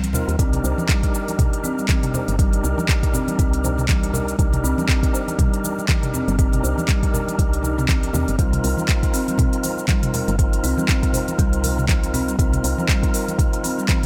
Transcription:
Already playing: C2
0.02 closed hi-hat, high conga, shaker
0.13 D#2 C4 D#4 F4 A#4, muted conga, low conga, shaker
0.28 D#2, closed hi-hat, shaker
0.39 C2 C4 D4 D#4 G4 A#4, kick, closed hi-hat, shaker
0.53 closed hi-hat, mid tom, muted conga, shaker
0.64 C2 C5, shaker
0.78 high conga, shaker
0.89 G3, kick, clap, closed hi-hat, shaker
1.03 kick, closed hi-hat, shaker
1.14 A#4, shaker
1.28 closed hi-hat, high conga, shaker
1.39 kick, closed hi-hat, mid tom, muted conga, low conga, shaker
1.53 closed hi-hat, shaker
1.64 C4, high conga, shaker
1.78 G3, muted conga, shaker
1.89 C4 D4 D#4 G4 A#4, kick, clap, closed hi-hat, high conga, shaker
2.03 closed hi-hat, mid tom, shaker
2.14 C5, muted conga, low conga, shaker
2.28 G1, closed hi-hat, shaker
2.39 G3 D4 D#4 G4 A#4, kick, closed hi-hat, shaker
2.53 closed hi-hat, muted conga, shaker
2.64 C2 A#4, shaker
2.78 high conga, shaker
2.89 kick, clap, closed hi-hat, shaker
3.03 kick, closed hi-hat, shaker
3.14 C4, low conga, shaker
3.28 G3, closed hi-hat, high conga, shaker
3.39 C2 C4, kick, closed hi-hat, muted conga, shaker
3.53 closed hi-hat, shaker
3.64 C5, high conga, low conga, shaker
3.77 mid tom, muted conga, shaker
3.89 G3 D4 D#4 G4 A#4, kick, clap, closed hi-hat, high conga, shaker
4.03 closed hi-hat, high conga, shaker
4.14 A#4, muted conga, low conga, shaker
4.28 closed hi-hat, shaker
4.39 C2 D4 D#4 G4 A#4, kick, closed hi-hat, shaker
4.53 closed hi-hat, mid tom, muted conga, shaker
4.64 C2 C4, shaker
4.78 G3, high conga, shaker
4.89 C4, kick, clap, closed hi-hat, shaker
5.03 kick, closed hi-hat, shaker
5.14 C5, shaker
5.28 closed hi-hat, high conga, shaker
5.39 G3, kick, closed hi-hat, mid tom, muted conga, low conga, shaker
5.53 closed hi-hat, shaker
5.64 A#4, high conga, shaker
5.79 muted conga, shaker
5.89 D4 D#4 G4 A#4, kick, clap, closed hi-hat, high conga, shaker
6.03 closed hi-hat, mid tom, shaker
6.14 C4, muted conga, low conga, shaker
6.28 G1 G3, closed hi-hat, shaker
6.38 C4 D4 D#4 G4 A#4, kick, closed hi-hat, shaker
6.52 closed hi-hat, mid tom, muted conga, shaker
6.63 C2 C5, shaker
6.78 high conga, shaker
6.89 G3, kick, clap, closed hi-hat, muted conga, shaker
7.03 kick, closed hi-hat, shaker
7.13 A#4, low conga, shaker
7.28 closed hi-hat, high conga, shaker
7.39 C2, kick, closed hi-hat, muted conga, shaker
7.53 closed hi-hat, shaker
7.63 D#4, high conga, low conga, shaker
7.78 C4, mid tom, muted conga, shaker
7.89 D4 D#4 G4 A#4, kick, clap, closed hi-hat, high conga, shaker
8.03 closed hi-hat, high conga, shaker
8.13 D#2 C4, muted conga, high conga, low conga, shaker
8.28 G1, closed hi-hat, shaker
8.38 C2 G3 C4 D#4 F4 A#4, kick, closed hi-hat, shaker
8.53 closed hi-hat, mid tom, muted conga, shaker
8.64 C2 A#4, open hi-hat, shaker
8.77 high conga, shaker
8.89 kick, clap, closed hi-hat, shaker
9.03 kick, closed hi-hat, shaker
9.14 C4, open hi-hat, shaker
9.28 G3, closed hi-hat, high conga, shaker
9.38 C4, kick, closed hi-hat, mid tom, muted conga, low conga, shaker
9.53 closed hi-hat, shaker
9.63 C5, open hi-hat, high conga, shaker
9.77 muted conga, shaker
9.88 G3 C4 D#4 F4 A#4, kick, clap, closed hi-hat, high conga, shaker
10.03 closed hi-hat, mid tom, shaker
10.14 A#4, open hi-hat, muted conga, low conga, shaker
10.28 G1, closed hi-hat, shaker
10.38 C4 D#4 F4 A#4, kick, closed hi-hat, shaker
10.53 closed hi-hat, muted conga, shaker
10.63 C2 C4, open hi-hat, shaker
10.78 G3, high conga, shaker
10.89 C4, kick, clap, closed hi-hat, muted conga, shaker
11.03 kick, closed hi-hat, shaker
11.13 C5, open hi-hat, low conga, shaker
11.28 closed hi-hat, high conga, shaker
11.38 C2 G3, kick, closed hi-hat, muted conga, shaker
11.53 closed hi-hat, shaker
11.63 A#4, open hi-hat, high conga, low conga, shaker
11.77 mid tom, muted conga, shaker
11.88 C4 D#4 F4 A#4, kick, clap, closed hi-hat, high conga, shaker
12.03 closed hi-hat, high conga, shaker
12.14 C4, open hi-hat, muted conga, low conga, shaker
12.28 G3, closed hi-hat, shaker
12.39 C2 C4 D#4 F4 A#4, kick, closed hi-hat, shaker
12.53 closed hi-hat, mid tom, muted conga, shaker
12.64 C2 C5, open hi-hat, shaker
12.78 high conga, shaker
12.89 G3, kick, clap, closed hi-hat, shaker
13.03 kick, closed hi-hat, shaker
13.14 A#4, open hi-hat, shaker
13.28 closed hi-hat, high conga, shaker
13.39 kick, closed hi-hat, mid tom, muted conga, low conga, shaker
13.53 closed hi-hat, shaker
13.64 C4, open hi-hat, high conga, shaker
13.78 G3, muted conga, shaker
13.89 C4 D#4 F4 A#4, kick, clap, closed hi-hat, high conga, shaker

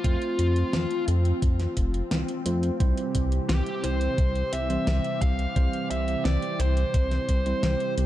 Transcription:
Already playing: F3 C4 F4
0.04 F2 A3 C4 F4 C5, kick, closed hi-hat
0.22 closed hi-hat
0.39 F2, closed hi-hat
0.56 closed hi-hat
0.73 F2, snare, closed hi-hat
0.91 closed hi-hat
1.08 F2, closed hi-hat
1.25 closed hi-hat
1.42 F2, kick, closed hi-hat
1.60 snare, closed hi-hat
1.77 F1, kick, closed hi-hat
1.94 closed hi-hat
2.11 C2, snare, closed hi-hat
2.28 closed hi-hat
2.46 F2 A3 C4 F4 C5, closed hi-hat
2.63 closed hi-hat
2.80 C2 C3 E3 G3 C4 E4 G4 C5, kick, closed hi-hat
2.97 closed hi-hat
3.15 C2, kick, closed hi-hat
3.32 closed hi-hat
3.49 C2 G4, snare, closed hi-hat
3.66 closed hi-hat
3.84 C2 C5, closed hi-hat
4.01 closed hi-hat
4.18 C2, kick, closed hi-hat
4.35 closed hi-hat
4.53 C2 E5, closed hi-hat
4.70 E3 G3 C4 C5, closed hi-hat
4.87 C2, snare, closed hi-hat
5.04 closed hi-hat
5.22 C2 F5, kick, closed hi-hat
5.39 closed hi-hat
5.56 C2 E3 G3 C4 C5, kick, closed hi-hat
5.73 closed hi-hat
5.91 C2 E5, closed hi-hat
6.08 closed hi-hat
6.25 C2 D5, snare, closed hi-hat
6.42 closed hi-hat
6.59 C2 C5, closed hi-hat
6.77 closed hi-hat
6.94 C2, kick, closed hi-hat
7.11 snare, closed hi-hat
7.29 C2, kick, closed hi-hat
7.46 G3 C4 E4 C5, closed hi-hat
7.63 C2, snare, closed hi-hat
7.80 closed hi-hat
7.98 C2, closed hi-hat

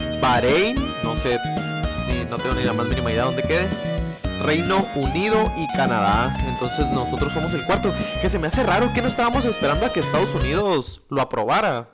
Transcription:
Already playing: D#2 D#3 G#3 C#4 F#4 A#4 D#5
0.24 closed hi-hat, muted conga
0.37 D#2, closed hi-hat
0.49 snare, closed hi-hat, high conga
0.64 muted slap bass stroke, closed hi-hat
0.76 D#2 D#3 G#3 C#4 F#4 A#4 D#5, kick, closed hi-hat
0.90 closed hi-hat
1.03 D#3, closed hi-hat, muted conga, high conga
1.17 kick, closed hi-hat
1.30 F#5, muted slap bass stroke, closed hi-hat
1.43 D#3 G#3 C#4 F#4 G#4, closed hi-hat
1.56 F5, snare, closed hi-hat, high conga
1.70 closed hi-hat
1.83 D#2 D#5, kick, snare, open hi-hat, muted conga
1.97 A#1, closed hi-hat
2.09 E2 C#3 F#3 B3 E4 G#4 C#5, kick, closed hi-hat, muted conga
2.37 B4, muted slap bass stroke, closed hi-hat, muted conga, low conga
2.51 G#2, kick, snare
2.64 snare, closed hi-hat, high conga
2.78 closed hi-hat
2.90 E2 C#3 F#3 B3 E4 G#4 D5, kick, closed hi-hat
3.04 closed hi-hat
3.16 E3, closed hi-hat, muted conga, low conga
3.32 muted slap bass stroke
3.44 E2, closed hi-hat, high conga
3.57 C#3 F#3 B3 E4 B4, snare
3.71 snare, closed hi-hat, high conga
3.85 E3
3.97 kick, open hi-hat, muted conga
4.11 closed hi-hat
4.23 F#2 D#3 G#3 C#4 F#4 A#4 D#5, kick, closed hi-hat, muted conga
4.51 F5, closed hi-hat, muted conga
4.65 F#2, closed hi-hat
4.78 snare, closed hi-hat, high conga
4.92 muted slap bass stroke, closed hi-hat
5.03 F#2 D#3 G#3 C#4 F#4 C#5 G#5, kick, closed hi-hat
5.19 closed hi-hat
5.31 F#3, closed hi-hat, muted conga, high conga
5.46 kick, closed hi-hat
5.59 muted slap bass stroke, closed hi-hat
5.69 D#3 G#3 C#4 F#4 A#4 F#5
5.73 F#3, snare, closed hi-hat
5.85 snare, closed hi-hat, high conga
6.01 closed hi-hat
6.09 F5, kick, open hi-hat, muted conga
6.13 F#2
6.24 C2 G#5, closed hi-hat
6.36 D#3 G#3 C#4 F#4 B4 A5, kick, closed hi-hat, muted conga
6.40 B1
6.55 snare
6.64 F#5, muted slap bass stroke, closed hi-hat, muted conga, low conga
6.80 D#2, kick
6.92 snare, closed hi-hat, high conga
7.07 closed hi-hat
7.18 B1 D#3 G#3 C#4 F#4 B4 F5, kick, closed hi-hat
7.34 closed hi-hat
7.44 B2 F5, closed hi-hat, muted conga, low conga
7.63 muted slap bass stroke
7.73 B1, closed hi-hat, high conga
7.87 D#3 G#3 C#4 F#4 B4 D#5
7.99 snare, closed hi-hat, high conga
8.15 B1
8.27 kick, open hi-hat, muted conga
8.41 closed hi-hat
8.52 C#2 F3 A#3 D#4 G#4 C#5 G#5, kick, closed hi-hat, muted conga
8.81 closed hi-hat, muted conga
8.95 C#2 F5, snare, closed hi-hat
9.07 snare, closed hi-hat, high conga
9.22 muted slap bass stroke, closed hi-hat
9.33 C#2 F3 A#3 D#4 G#4 A#4 D#5, kick, closed hi-hat
9.49 closed hi-hat
9.61 C#3, closed hi-hat, muted conga, high conga
9.75 kick, closed hi-hat
9.87 D#5, muted slap bass stroke, closed hi-hat
10.00 A#2 C#3 F3 D#4 G#4 B4 C#5, snare, closed hi-hat
10.14 snare, closed hi-hat, high conga
10.29 closed hi-hat
10.41 C#2 C#5, kick, open hi-hat, muted conga
10.55 G#1, closed hi-hat

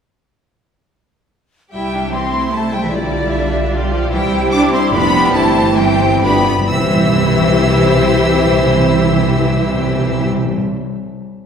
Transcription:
1.73 C2 G3 E4 G4 E5 G5
1.94 D4
2.13 E3 C4 E4 C5 C6
2.33 A3
2.53 A3 E4 C5 A5
2.73 G3 G5
2.83 E3 E5
2.92 B1 D3 G3 E4 F4 D5
3.32 D4 E5
3.72 G3 F4 G4 D5
3.93 F3
4.11 C2 E3 G3 E4 C5 G5
4.33 G3
4.52 D4 G4 D6
4.72 C4 C6
4.91 F1 F3 A3 B3 D4 D5 B5
5.14 D4
5.34 G1 E3 A3 C4 E4 C5 A5
5.57 C4
5.76 G3 C4 C5 G5
6.21 G1 G2 D3 B3 D4 F4 G4 B4 B5
6.32 G2
6.40 G2
6.50 G2
6.59 G2
6.69 C2 C3 E3 C4 E4 G4 C5 E5 E6
6.76 C3
6.83 C3
6.89 C3
6.96 C3
7.03 C3
7.09 C3
7.15 C3
7.22 C3
7.28 C3
7.35 C3
7.41 C3
7.48 C3
7.54 C3
7.61 C3
7.67 C3
7.74 C3
7.81 C3
7.87 C3
7.94 C3
8.01 C3
8.07 C3
8.14 C3
8.20 C3
8.26 C3
8.32 C3
8.39 C3
8.45 C3
8.52 C3
8.59 C3
8.65 C3
8.72 C3
8.78 C3
8.84 C3
8.90 C3
8.97 C3
9.04 C3
9.10 C3
9.16 C3
9.22 C3
9.29 C3
9.36 C3
9.42 C3
9.48 C3
9.54 C3
9.61 C3
9.67 C3
9.74 C3
9.81 C3
9.87 C3
9.93 C3
9.99 C3
10.06 C3
10.12 C3
10.19 C3
10.25 C3
10.32 C3
10.38 C3
10.45 C3
10.51 C3
10.57 C3

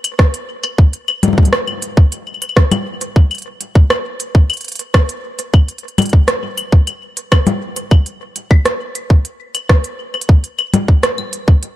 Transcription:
0.04 closed hi-hat, claves
0.19 kick, cross-stick
0.34 closed hi-hat
0.63 closed hi-hat, claves
0.78 kick
0.93 closed hi-hat
1.08 claves
1.23 closed hi-hat, low conga
1.28 low conga
1.33 low conga
1.38 kick, low conga
1.43 closed hi-hat, low conga
1.48 low conga
1.53 cross-stick
1.67 claves
1.82 closed hi-hat
1.97 kick
2.12 closed hi-hat
2.27 claves
2.34 claves
2.42 closed hi-hat, claves
2.49 claves
2.57 kick, cross-stick
2.72 closed hi-hat, low conga, claves
3.01 closed hi-hat
3.16 kick
3.31 closed hi-hat, claves
3.35 closed hi-hat
3.38 closed hi-hat
3.42 closed hi-hat
3.61 closed hi-hat
3.75 kick
3.90 cross-stick, claves
4.20 closed hi-hat
4.35 kick
4.50 closed hi-hat, claves
4.53 closed hi-hat
4.57 closed hi-hat
4.61 closed hi-hat
4.64 closed hi-hat
4.68 closed hi-hat
4.72 closed hi-hat
4.75 closed hi-hat
4.79 closed hi-hat
4.94 kick, cross-stick, claves
5.09 closed hi-hat
5.39 closed hi-hat
5.54 kick, claves
5.68 closed hi-hat
5.78 closed hi-hat
5.88 closed hi-hat
5.98 closed hi-hat, low conga, claves
6.02 closed hi-hat
6.06 closed hi-hat
6.09 kick, closed hi-hat
6.28 cross-stick, closed hi-hat
6.58 closed hi-hat, claves
6.72 kick
6.87 closed hi-hat, claves
7.17 closed hi-hat
7.32 kick, cross-stick, claves
7.47 closed hi-hat, low conga
7.76 closed hi-hat
7.91 kick, claves
8.06 closed hi-hat
8.36 closed hi-hat
8.51 kick, claves
8.65 cross-stick, closed hi-hat
8.95 closed hi-hat
9.10 kick
9.25 closed hi-hat
9.55 closed hi-hat, claves
9.69 kick, cross-stick
9.84 closed hi-hat
10.14 claves
10.21 closed hi-hat
10.29 kick
10.44 closed hi-hat
10.59 claves
10.74 closed hi-hat, low conga
10.88 kick
11.03 cross-stick, closed hi-hat
11.18 claves
11.33 closed hi-hat
11.48 kick
11.63 closed hi-hat

